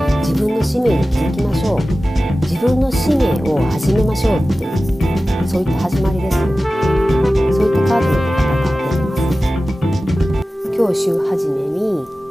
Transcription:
Already playing: D3 D4 D5
0.07 D2 E4, kick, closed hi-hat, claves, shekere
0.11 F3 C4 A4
0.21 C2 D3, muted clean electric guitar stroke, closed hi-hat, high conga
0.34 muted clean electric guitar stroke, snare, closed hi-hat, high conga, shekere
0.49 C4 E4 A4, claves
0.60 D2, muted clean electric guitar stroke, closed hi-hat, shekere
0.74 high conga
0.86 C2 E3 F3 C4 E4, open hi-hat, low conga, claves, shekere
0.90 A4
0.99 snare, high conga
1.03 muted clean electric guitar stroke
1.12 F3 C4 E4, kick, closed hi-hat, shekere
1.16 A4
1.26 F3, muted clean electric guitar stroke, snare, high conga
1.38 B1, muted clean electric guitar stroke, snare, closed hi-hat, high conga, claves, shekere
1.52 E3 C4 E4 A4, snare, low conga
1.64 A1, snare, closed hi-hat, high conga, shekere
1.78 D3, muted clean electric guitar stroke, snare, claves
1.89 G1 F3, muted clean electric guitar stroke, kick, closed hi-hat, high conga, low conga, shekere
2.03 C4 E4 A4, kick, snare, closed hi-hat
2.15 G1 F3 B3 E4 A4, kick, closed hi-hat, claves, shekere
2.29 F1 D3, muted clean electric guitar stroke, high conga
2.42 muted clean electric guitar stroke, snare, closed hi-hat, high conga, shekere
2.55 B3 E4 A4, snare, closed hi-hat, claves
2.67 G1 F3, muted clean electric guitar stroke, closed hi-hat, shekere
2.81 kick
2.93 F1 E3 F3 B3 E4 A4, kick, closed hi-hat, low conga, claves, shekere
3.06 muted clean electric guitar stroke, snare, high conga
3.19 F3 B3 E4 A4, kick, closed hi-hat, shekere
3.31 F3, muted clean electric guitar stroke, high conga
3.45 muted clean electric guitar stroke, snare, closed hi-hat, high conga, claves, shekere
3.57 B1 E3 B3 E4 A4, snare
3.71 closed hi-hat, high conga, shekere
3.83 B1 D3, muted clean electric guitar stroke, closed hi-hat, claves
3.87 snare
3.96 F3, muted clean electric guitar stroke, kick, closed hi-hat, low conga, shekere
4.12 B3 A4, closed hi-hat
4.22 G1 F3 B3 E4 A4, kick, closed hi-hat, claves, shekere
4.35 F1 D3, muted clean electric guitar stroke, closed hi-hat, high conga
4.49 muted clean electric guitar stroke, snare, closed hi-hat, high conga, shekere
4.62 B3 E4 A4, claves
4.73 G1 F3, muted clean electric guitar stroke, closed hi-hat, shekere
4.89 kick
5.00 F1 E3 F3 B3 E4 A4, kick, closed hi-hat, low conga, claves, shekere
5.15 muted clean electric guitar stroke, snare, high conga
5.27 F3 B3 E4 A4, kick, closed hi-hat, shekere
5.40 F3, muted clean electric guitar stroke, snare, high conga
5.53 muted clean electric guitar stroke, closed hi-hat, high conga, claves, shekere
5.65 B1 E3 B3 E4 A4, snare, low conga
5.79 closed hi-hat, high conga, shekere
5.92 C2 D3, muted clean electric guitar stroke, snare, claves
6.05 F3, muted clean electric guitar stroke, kick, closed hi-hat, high conga, low conga, shekere
6.19 B3 E4 A4, closed hi-hat
6.31 D2 F2 F3 C4 E4 F4 A4, kick, closed hi-hat, claves, shekere
6.44 C2 D3, muted clean electric guitar stroke, high conga
6.57 muted clean electric guitar stroke, snare, closed hi-hat, high conga, shekere
6.64 A2 A3 A4
6.70 C4 E4 A4, snare, closed hi-hat, claves
6.82 D2 F3, closed hi-hat, shekere
6.96 kick
7.09 C2 E3 F3 C4 E4 A4, kick, snare, closed hi-hat, low conga, claves, shekere
7.22 B2 B3 B4, muted clean electric guitar stroke, snare, high conga
7.35 C3 F3 C4 E4 A4 C5, kick, closed hi-hat, shekere
7.48 F3, muted clean electric guitar stroke, high conga
7.60 muted clean electric guitar stroke, closed hi-hat, high conga, claves, shekere
7.73 G2 E3 C4 E4 A4
7.86 snare, closed hi-hat, high conga, shekere
8.00 F2 D3, muted clean electric guitar stroke, snare, closed hi-hat, claves
8.12 F3, muted clean electric guitar stroke, kick, closed hi-hat, high conga, low conga, shekere
8.25 C4 E4 A4, closed hi-hat
8.38 D2 F3 C4 E4 A4, kick, closed hi-hat, claves, shekere
8.52 C2 D3, muted clean electric guitar stroke, closed hi-hat
8.63 muted clean electric guitar stroke, snare, closed hi-hat, high conga, shekere
8.78 C4 E4 A4, snare, claves
8.89 D2 F3, muted clean electric guitar stroke, closed hi-hat, shekere
9.04 high conga
9.15 C2 E3 F3 C4 E4 A4, open hi-hat, low conga, claves, shekere
9.30 muted clean electric guitar stroke, snare, high conga
9.41 F3 C4 E4 A4, kick, closed hi-hat, shekere
9.56 F3, muted clean electric guitar stroke
9.67 muted clean electric guitar stroke, snare, closed hi-hat, high conga, claves, shekere
9.82 G2 E3 C4 E4 A4, low conga
9.92 closed hi-hat, high conga, shekere
10.02 high conga
10.08 F2 D3, muted clean electric guitar stroke, snare, claves
10.12 low conga
10.20 F3, muted clean electric guitar stroke, kick, closed hi-hat, low conga, shekere
10.30 closed hi-hat, low conga
10.34 C4 E4 A4, kick, snare
10.39 low conga

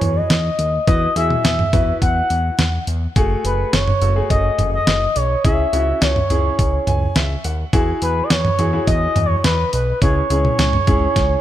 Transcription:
Already playing: E4 F#4 G#4 C#5
0.01 E2, closed hi-hat, mid tom
0.16 D#5
0.30 E2, snare, closed hi-hat
0.59 D#2, closed hi-hat
0.87 E2 E4 F#4 B4 D#5, kick, closed hi-hat
1.16 E2 E4 F#4 G#4 E5, closed hi-hat
1.30 mid tom
1.45 E2, snare, closed hi-hat
1.59 mid tom
1.73 E2 E4 F#4 B4, kick, closed hi-hat
2.02 E2 F#5, kick, closed hi-hat
2.30 E2, closed hi-hat
2.59 E2, snare, closed hi-hat
2.87 E2, closed hi-hat
3.16 F#1 A3 F#4 G#4, kick, closed hi-hat
3.45 F#1 B4, closed hi-hat
3.73 F#1 C#5, snare, closed hi-hat
3.88 mid tom
4.02 F#1 A3 F#4 A4, closed hi-hat
4.16 A3 F#4 G#4
4.30 F#1 D#5, kick, closed hi-hat
4.59 F#1, closed hi-hat, mid tom
4.73 D#5
4.87 F#1, snare, closed hi-hat
5.16 B1 C#5, closed hi-hat
5.45 C#2 C#4 E4 G#4 E5, kick, closed hi-hat
5.73 C#2 C#4 E4 F#4, closed hi-hat
6.02 C#2 C#5, snare, closed hi-hat
6.16 mid tom
6.30 C#2 C#4 E4 G#4, closed hi-hat
6.59 C#2, kick, closed hi-hat
6.87 C#2 G#5, closed hi-hat, mid tom
7.16 C#2 E5, snare, closed hi-hat
7.44 D#2 F#5, closed hi-hat
7.73 E2 E4 F#4 G#4, kick, closed hi-hat
8.02 E2 B4, closed hi-hat
8.23 D#5
8.30 E2 C#5, snare, closed hi-hat
8.45 mid tom
8.59 E2 E4 F#4 G#4, closed hi-hat
8.73 E4 F#4 G#4
8.87 E2 D#5, kick, closed hi-hat
9.16 E2, closed hi-hat, mid tom
9.26 C#5
9.44 E2 B4, snare, closed hi-hat
9.73 B1 B4, closed hi-hat
10.02 C#2 C#4 E4 G#4 C#5, kick, closed hi-hat
10.30 C#2 C#4 E4 G#4, closed hi-hat
10.45 mid tom
10.59 C#2, snare, closed hi-hat
10.73 mid tom
10.87 C#2 C#4 E4 G#4, kick, closed hi-hat
11.16 C#2, kick, snare, closed hi-hat

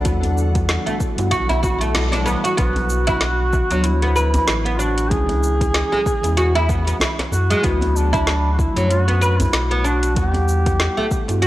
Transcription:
Already playing: D4 A4 F#5
0.03 E2 E3 G3 B3 E4 F#4, kick, closed hi-hat, shaker
0.23 closed hi-hat, djembe bass, shaker
0.38 shaker
0.54 G3 B3 E4 F#4, kick, closed hi-hat, shaker
0.64 G3
0.69 snare, closed hi-hat, shaker
0.83 A3 E4, closed hi-hat
0.87 djembe tone, shaker
1.00 kick, shaker
1.16 G2 G3 B3 E4 F#4, closed hi-hat, djembe slap, shaker
1.31 B1 F#4, kick, closed hi-hat, shaker
1.49 E4, closed hi-hat, djembe slap, djembe bass, shaker
1.63 F#4, kick, shaker
1.81 A3, closed hi-hat, djembe slap, shaker
1.95 snare, closed hi-hat, djembe bass, shaker
2.12 D4, snare, closed hi-hat, djembe slap, djembe tone, shaker
2.26 B3, djembe slap, djembe tone, shaker
2.44 F#4, closed hi-hat, shaker
2.57 B1 F#3 B3 D4 F#4, kick, closed hi-hat, shaker
2.76 closed hi-hat, djembe bass
2.90 shaker
3.07 F#3 B3 D4 E4 F#4, kick, closed hi-hat, shaker
3.21 snare, closed hi-hat, shaker
3.53 kick, shaker
3.69 D2 F#3 B3 D4, closed hi-hat, djembe slap, shaker
3.74 F#4
3.84 E4, closed hi-hat, shaker
4.02 B3, closed hi-hat, djembe tone
4.16 B4, shaker
4.34 closed hi-hat, djembe bass, shaker
4.47 A1, snare, closed hi-hat, shaker
4.65 B3, closed hi-hat
4.78 D4 F#4, shaker
4.98 closed hi-hat, shaker
5.10 C#2 E3 G#3 C#4 E4 G#4, kick, closed hi-hat, shaker
5.29 closed hi-hat, djembe bass
5.43 shaker
5.59 E3 G#3 C#4 E4, kick, closed hi-hat, shaker
5.74 snare, closed hi-hat, shaker
5.92 G#3, djembe tone
6.06 kick, shaker
6.21 E2 E3 G#3 C#4, closed hi-hat, djembe slap, shaker
6.26 E4
6.37 F#4, closed hi-hat, shaker
6.55 E4, closed hi-hat, djembe slap
6.69 B3, kick, shaker
6.87 B3, closed hi-hat, djembe slap, shaker
7.00 snare, closed hi-hat, djembe bass, shaker
7.19 snare, closed hi-hat, djembe slap, djembe tone
7.32 F#2 F#4, djembe tone, shaker
7.50 G#3, closed hi-hat, shaker
7.61 D2 F#3 A3 B3 D4 E4 F#4, kick, closed hi-hat, shaker
7.81 closed hi-hat, djembe bass
7.96 D4, shaker
8.12 F#3 A3 D4 E4, kick, closed hi-hat, shaker
8.27 snare, closed hi-hat, shaker
8.52 F#4
8.59 E4, kick, shaker
8.74 F#2 F#3 A3 D4, closed hi-hat, djembe slap, shaker
8.78 F#4
8.90 F#4, closed hi-hat, shaker
9.08 B3, closed hi-hat, djembe tone
9.21 B4, shaker
9.40 E4, closed hi-hat, djembe bass, shaker
9.53 B1, snare, closed hi-hat, shaker
9.71 B3, closed hi-hat
9.84 D4 F#4, shaker
10.03 closed hi-hat, shaker
10.15 E2 G3 B3 E4 G4 F#5, kick, closed hi-hat, shaker
10.34 closed hi-hat, djembe bass
10.48 shaker
10.64 G3 B3 E4 F#5, kick, closed hi-hat, shaker
10.80 snare, closed hi-hat, shaker
10.97 A3, djembe tone
11.11 kick, shaker
11.27 G2 G3 B3 E4 F#4, closed hi-hat, djembe slap, shaker
11.42 F#4, closed hi-hat, shaker

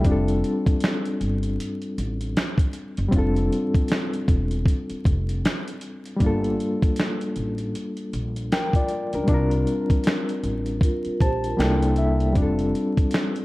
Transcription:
0.01 F1 G3 C4, kick, closed hi-hat
0.06 D4 F4
0.12 A4
0.28 closed hi-hat
0.44 closed hi-hat
0.66 kick, closed hi-hat
0.80 snare, closed hi-hat
0.85 finger snap
1.05 closed hi-hat
1.21 G1, closed hi-hat
1.43 closed hi-hat
1.60 closed hi-hat
1.82 closed hi-hat
1.98 A1, closed hi-hat
2.21 closed hi-hat
2.37 finger snap, snare, closed hi-hat
2.58 kick, closed hi-hat
2.73 closed hi-hat
2.97 F#1, closed hi-hat
3.08 G3 C4, kick
3.12 F1 D4 F4, closed hi-hat
3.18 A4
3.36 closed hi-hat
3.52 closed hi-hat
3.74 kick, closed hi-hat
3.88 snare, closed hi-hat
3.93 finger snap
4.14 closed hi-hat
4.28 E1, kick, closed hi-hat
4.51 closed hi-hat
4.66 kick, closed hi-hat
4.90 muted upright bass stroke, closed hi-hat
5.05 F1, kick, closed hi-hat
5.29 closed hi-hat
5.45 finger snap, snare, closed hi-hat
5.68 closed hi-hat
5.81 closed hi-hat
6.06 closed hi-hat
6.16 G3 A#3, kick
6.20 G1 D4 F4, closed hi-hat
6.26 A4
6.44 closed hi-hat
6.60 closed hi-hat
6.82 kick, closed hi-hat
6.96 snare, closed hi-hat
7.01 finger snap
7.21 closed hi-hat
7.36 A1, closed hi-hat
7.58 closed hi-hat
7.75 closed hi-hat
7.97 closed hi-hat
8.13 A#1, closed hi-hat
8.36 closed hi-hat
8.52 A#4 G5, finger snap, snare, closed hi-hat
8.73 F4 D5, kick, closed hi-hat
8.88 closed hi-hat
9.13 C#2 D4 A#4, closed hi-hat
9.24 G3 C4
9.28 C2 D4 F4, kick, closed hi-hat
9.34 A#4
9.51 closed hi-hat
9.67 closed hi-hat
9.90 kick, closed hi-hat
10.04 snare, closed hi-hat
10.08 finger snap
10.29 closed hi-hat
10.43 A1, closed hi-hat
10.66 closed hi-hat
10.81 F4 A#4, kick, closed hi-hat
11.05 muted upright bass stroke, closed hi-hat
11.21 A#1 G4 C5 A5, kick, closed hi-hat
11.44 F4 A#4, closed hi-hat
11.57 C2 G3 A#3 D4 E4 G5, snare, closed hi-hat
11.62 A4, finger snap
11.82 closed hi-hat
11.96 E5, closed hi-hat
12.20 closed hi-hat
12.32 F1 G3 C4, kick, closed hi-hat
12.37 D4 F4
12.42 A4
12.59 closed hi-hat
12.75 closed hi-hat
12.97 kick, closed hi-hat
13.11 snare, closed hi-hat
13.15 finger snap
13.36 closed hi-hat

